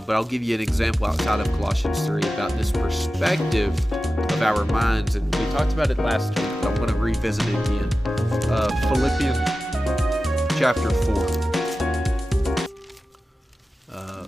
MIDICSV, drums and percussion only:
0, 0, Header, 1, 2, 480
1, 0, Start_track
1, 0, Tempo, 517241
1, 628, Time_signature, 4, 2, 24, 8
1, 11751, End_track
2, 0, Start_track
2, 0, Title_t, "Drums"
2, 628, Note_on_c, 9, 36, 99
2, 629, Note_on_c, 9, 42, 79
2, 721, Note_off_c, 9, 36, 0
2, 722, Note_off_c, 9, 42, 0
2, 868, Note_on_c, 9, 36, 89
2, 868, Note_on_c, 9, 42, 82
2, 961, Note_off_c, 9, 36, 0
2, 961, Note_off_c, 9, 42, 0
2, 1108, Note_on_c, 9, 38, 105
2, 1109, Note_on_c, 9, 42, 80
2, 1111, Note_on_c, 9, 39, 91
2, 1200, Note_off_c, 9, 38, 0
2, 1202, Note_off_c, 9, 42, 0
2, 1204, Note_off_c, 9, 39, 0
2, 1347, Note_on_c, 9, 42, 68
2, 1348, Note_on_c, 9, 36, 86
2, 1440, Note_off_c, 9, 42, 0
2, 1441, Note_off_c, 9, 36, 0
2, 1585, Note_on_c, 9, 42, 72
2, 1590, Note_on_c, 9, 36, 96
2, 1678, Note_off_c, 9, 42, 0
2, 1683, Note_off_c, 9, 36, 0
2, 1828, Note_on_c, 9, 42, 75
2, 1921, Note_off_c, 9, 42, 0
2, 2065, Note_on_c, 9, 38, 107
2, 2068, Note_on_c, 9, 42, 78
2, 2069, Note_on_c, 9, 39, 82
2, 2158, Note_off_c, 9, 38, 0
2, 2161, Note_off_c, 9, 42, 0
2, 2162, Note_off_c, 9, 39, 0
2, 2314, Note_on_c, 9, 42, 73
2, 2407, Note_off_c, 9, 42, 0
2, 2437, Note_on_c, 9, 36, 78
2, 2530, Note_off_c, 9, 36, 0
2, 2548, Note_on_c, 9, 36, 103
2, 2548, Note_on_c, 9, 42, 79
2, 2641, Note_off_c, 9, 36, 0
2, 2641, Note_off_c, 9, 42, 0
2, 2789, Note_on_c, 9, 42, 82
2, 2882, Note_off_c, 9, 42, 0
2, 3029, Note_on_c, 9, 38, 103
2, 3030, Note_on_c, 9, 42, 83
2, 3033, Note_on_c, 9, 39, 84
2, 3122, Note_off_c, 9, 38, 0
2, 3123, Note_off_c, 9, 42, 0
2, 3126, Note_off_c, 9, 39, 0
2, 3267, Note_on_c, 9, 42, 69
2, 3268, Note_on_c, 9, 36, 85
2, 3360, Note_off_c, 9, 42, 0
2, 3361, Note_off_c, 9, 36, 0
2, 3504, Note_on_c, 9, 42, 76
2, 3509, Note_on_c, 9, 36, 108
2, 3597, Note_off_c, 9, 42, 0
2, 3602, Note_off_c, 9, 36, 0
2, 3749, Note_on_c, 9, 42, 74
2, 3842, Note_off_c, 9, 42, 0
2, 3986, Note_on_c, 9, 38, 108
2, 3989, Note_on_c, 9, 42, 79
2, 3990, Note_on_c, 9, 39, 83
2, 4079, Note_off_c, 9, 38, 0
2, 4082, Note_off_c, 9, 42, 0
2, 4083, Note_off_c, 9, 39, 0
2, 4232, Note_on_c, 9, 42, 71
2, 4325, Note_off_c, 9, 42, 0
2, 4356, Note_on_c, 9, 36, 81
2, 4449, Note_off_c, 9, 36, 0
2, 4467, Note_on_c, 9, 36, 93
2, 4468, Note_on_c, 9, 42, 80
2, 4560, Note_off_c, 9, 36, 0
2, 4560, Note_off_c, 9, 42, 0
2, 4707, Note_on_c, 9, 42, 82
2, 4708, Note_on_c, 9, 36, 90
2, 4800, Note_off_c, 9, 42, 0
2, 4801, Note_off_c, 9, 36, 0
2, 4947, Note_on_c, 9, 38, 107
2, 4948, Note_on_c, 9, 42, 86
2, 4951, Note_on_c, 9, 39, 85
2, 5040, Note_off_c, 9, 38, 0
2, 5041, Note_off_c, 9, 42, 0
2, 5043, Note_off_c, 9, 39, 0
2, 5187, Note_on_c, 9, 42, 69
2, 5188, Note_on_c, 9, 36, 91
2, 5280, Note_off_c, 9, 42, 0
2, 5281, Note_off_c, 9, 36, 0
2, 5425, Note_on_c, 9, 42, 73
2, 5430, Note_on_c, 9, 36, 109
2, 5518, Note_off_c, 9, 42, 0
2, 5523, Note_off_c, 9, 36, 0
2, 5669, Note_on_c, 9, 42, 73
2, 5762, Note_off_c, 9, 42, 0
2, 5908, Note_on_c, 9, 38, 109
2, 5911, Note_on_c, 9, 42, 76
2, 5912, Note_on_c, 9, 39, 81
2, 6001, Note_off_c, 9, 38, 0
2, 6004, Note_off_c, 9, 42, 0
2, 6005, Note_off_c, 9, 39, 0
2, 6152, Note_on_c, 9, 42, 70
2, 6244, Note_off_c, 9, 42, 0
2, 6276, Note_on_c, 9, 36, 78
2, 6369, Note_off_c, 9, 36, 0
2, 6387, Note_on_c, 9, 36, 102
2, 6387, Note_on_c, 9, 42, 82
2, 6480, Note_off_c, 9, 36, 0
2, 6480, Note_off_c, 9, 42, 0
2, 6628, Note_on_c, 9, 42, 84
2, 6721, Note_off_c, 9, 42, 0
2, 6868, Note_on_c, 9, 38, 103
2, 6869, Note_on_c, 9, 42, 89
2, 6872, Note_on_c, 9, 39, 79
2, 6961, Note_off_c, 9, 38, 0
2, 6962, Note_off_c, 9, 42, 0
2, 6965, Note_off_c, 9, 39, 0
2, 7107, Note_on_c, 9, 36, 83
2, 7108, Note_on_c, 9, 42, 73
2, 7200, Note_off_c, 9, 36, 0
2, 7200, Note_off_c, 9, 42, 0
2, 7344, Note_on_c, 9, 42, 67
2, 7347, Note_on_c, 9, 48, 48
2, 7348, Note_on_c, 9, 36, 101
2, 7436, Note_off_c, 9, 42, 0
2, 7440, Note_off_c, 9, 48, 0
2, 7441, Note_off_c, 9, 36, 0
2, 7475, Note_on_c, 9, 48, 51
2, 7568, Note_off_c, 9, 48, 0
2, 7588, Note_on_c, 9, 42, 74
2, 7588, Note_on_c, 9, 47, 65
2, 7680, Note_off_c, 9, 47, 0
2, 7681, Note_off_c, 9, 42, 0
2, 7827, Note_on_c, 9, 45, 73
2, 7830, Note_on_c, 9, 42, 81
2, 7920, Note_off_c, 9, 45, 0
2, 7922, Note_off_c, 9, 42, 0
2, 7954, Note_on_c, 9, 45, 68
2, 8046, Note_off_c, 9, 45, 0
2, 8067, Note_on_c, 9, 43, 89
2, 8071, Note_on_c, 9, 42, 67
2, 8159, Note_off_c, 9, 43, 0
2, 8164, Note_off_c, 9, 42, 0
2, 8194, Note_on_c, 9, 43, 82
2, 8287, Note_off_c, 9, 43, 0
2, 8299, Note_on_c, 9, 82, 81
2, 8305, Note_on_c, 9, 42, 85
2, 8305, Note_on_c, 9, 49, 84
2, 8306, Note_on_c, 9, 36, 101
2, 8392, Note_off_c, 9, 82, 0
2, 8398, Note_off_c, 9, 42, 0
2, 8398, Note_off_c, 9, 49, 0
2, 8399, Note_off_c, 9, 36, 0
2, 8430, Note_on_c, 9, 42, 55
2, 8441, Note_on_c, 9, 82, 47
2, 8523, Note_off_c, 9, 42, 0
2, 8534, Note_off_c, 9, 82, 0
2, 8544, Note_on_c, 9, 82, 49
2, 8546, Note_on_c, 9, 42, 86
2, 8637, Note_off_c, 9, 82, 0
2, 8639, Note_off_c, 9, 42, 0
2, 8667, Note_on_c, 9, 82, 57
2, 8677, Note_on_c, 9, 42, 50
2, 8760, Note_off_c, 9, 82, 0
2, 8769, Note_off_c, 9, 42, 0
2, 8781, Note_on_c, 9, 82, 78
2, 8786, Note_on_c, 9, 38, 105
2, 8787, Note_on_c, 9, 42, 91
2, 8790, Note_on_c, 9, 39, 83
2, 8874, Note_off_c, 9, 82, 0
2, 8879, Note_off_c, 9, 38, 0
2, 8880, Note_off_c, 9, 42, 0
2, 8883, Note_off_c, 9, 39, 0
2, 8916, Note_on_c, 9, 42, 51
2, 8920, Note_on_c, 9, 82, 54
2, 9008, Note_off_c, 9, 42, 0
2, 9013, Note_off_c, 9, 82, 0
2, 9026, Note_on_c, 9, 42, 73
2, 9031, Note_on_c, 9, 82, 50
2, 9119, Note_off_c, 9, 42, 0
2, 9124, Note_off_c, 9, 82, 0
2, 9155, Note_on_c, 9, 42, 46
2, 9159, Note_on_c, 9, 82, 53
2, 9248, Note_off_c, 9, 42, 0
2, 9252, Note_off_c, 9, 82, 0
2, 9264, Note_on_c, 9, 42, 72
2, 9266, Note_on_c, 9, 82, 68
2, 9269, Note_on_c, 9, 36, 109
2, 9356, Note_off_c, 9, 42, 0
2, 9359, Note_off_c, 9, 82, 0
2, 9361, Note_off_c, 9, 36, 0
2, 9391, Note_on_c, 9, 42, 47
2, 9403, Note_on_c, 9, 82, 51
2, 9484, Note_off_c, 9, 42, 0
2, 9496, Note_off_c, 9, 82, 0
2, 9507, Note_on_c, 9, 42, 73
2, 9509, Note_on_c, 9, 82, 55
2, 9599, Note_off_c, 9, 42, 0
2, 9601, Note_off_c, 9, 82, 0
2, 9621, Note_on_c, 9, 82, 58
2, 9635, Note_on_c, 9, 42, 58
2, 9714, Note_off_c, 9, 82, 0
2, 9728, Note_off_c, 9, 42, 0
2, 9745, Note_on_c, 9, 38, 105
2, 9746, Note_on_c, 9, 82, 67
2, 9748, Note_on_c, 9, 42, 89
2, 9749, Note_on_c, 9, 39, 90
2, 9838, Note_off_c, 9, 38, 0
2, 9839, Note_off_c, 9, 82, 0
2, 9841, Note_off_c, 9, 39, 0
2, 9841, Note_off_c, 9, 42, 0
2, 9867, Note_on_c, 9, 82, 52
2, 9870, Note_on_c, 9, 42, 47
2, 9960, Note_off_c, 9, 82, 0
2, 9963, Note_off_c, 9, 42, 0
2, 9986, Note_on_c, 9, 82, 46
2, 9991, Note_on_c, 9, 46, 77
2, 10079, Note_off_c, 9, 82, 0
2, 10084, Note_off_c, 9, 46, 0
2, 10114, Note_on_c, 9, 42, 54
2, 10115, Note_on_c, 9, 82, 48
2, 10117, Note_on_c, 9, 36, 84
2, 10207, Note_off_c, 9, 42, 0
2, 10208, Note_off_c, 9, 82, 0
2, 10209, Note_off_c, 9, 36, 0
2, 10224, Note_on_c, 9, 82, 77
2, 10228, Note_on_c, 9, 36, 108
2, 10228, Note_on_c, 9, 42, 83
2, 10317, Note_off_c, 9, 82, 0
2, 10321, Note_off_c, 9, 36, 0
2, 10321, Note_off_c, 9, 42, 0
2, 10352, Note_on_c, 9, 42, 53
2, 10363, Note_on_c, 9, 82, 47
2, 10445, Note_off_c, 9, 42, 0
2, 10456, Note_off_c, 9, 82, 0
2, 10469, Note_on_c, 9, 42, 81
2, 10470, Note_on_c, 9, 82, 49
2, 10562, Note_off_c, 9, 42, 0
2, 10562, Note_off_c, 9, 82, 0
2, 10591, Note_on_c, 9, 82, 51
2, 10600, Note_on_c, 9, 42, 53
2, 10684, Note_off_c, 9, 82, 0
2, 10692, Note_off_c, 9, 42, 0
2, 10704, Note_on_c, 9, 82, 81
2, 10710, Note_on_c, 9, 38, 118
2, 10712, Note_on_c, 9, 42, 92
2, 10714, Note_on_c, 9, 39, 90
2, 10797, Note_off_c, 9, 82, 0
2, 10803, Note_off_c, 9, 38, 0
2, 10804, Note_off_c, 9, 42, 0
2, 10807, Note_off_c, 9, 39, 0
2, 10838, Note_on_c, 9, 42, 51
2, 10844, Note_on_c, 9, 82, 54
2, 10930, Note_off_c, 9, 42, 0
2, 10937, Note_off_c, 9, 82, 0
2, 10949, Note_on_c, 9, 42, 73
2, 10955, Note_on_c, 9, 82, 51
2, 11042, Note_off_c, 9, 42, 0
2, 11048, Note_off_c, 9, 82, 0
2, 11079, Note_on_c, 9, 42, 50
2, 11085, Note_on_c, 9, 82, 50
2, 11172, Note_off_c, 9, 42, 0
2, 11178, Note_off_c, 9, 82, 0
2, 11186, Note_on_c, 9, 42, 79
2, 11192, Note_on_c, 9, 36, 108
2, 11193, Note_on_c, 9, 82, 63
2, 11279, Note_off_c, 9, 42, 0
2, 11284, Note_off_c, 9, 36, 0
2, 11285, Note_off_c, 9, 82, 0
2, 11312, Note_on_c, 9, 42, 46
2, 11329, Note_on_c, 9, 82, 48
2, 11405, Note_off_c, 9, 42, 0
2, 11422, Note_off_c, 9, 82, 0
2, 11429, Note_on_c, 9, 42, 73
2, 11431, Note_on_c, 9, 36, 95
2, 11433, Note_on_c, 9, 82, 53
2, 11521, Note_off_c, 9, 42, 0
2, 11524, Note_off_c, 9, 36, 0
2, 11526, Note_off_c, 9, 82, 0
2, 11548, Note_on_c, 9, 82, 57
2, 11558, Note_on_c, 9, 42, 66
2, 11641, Note_off_c, 9, 82, 0
2, 11651, Note_off_c, 9, 42, 0
2, 11667, Note_on_c, 9, 38, 105
2, 11670, Note_on_c, 9, 42, 82
2, 11671, Note_on_c, 9, 39, 81
2, 11674, Note_on_c, 9, 82, 69
2, 11751, Note_off_c, 9, 38, 0
2, 11751, Note_off_c, 9, 39, 0
2, 11751, Note_off_c, 9, 42, 0
2, 11751, Note_off_c, 9, 82, 0
2, 11751, End_track
0, 0, End_of_file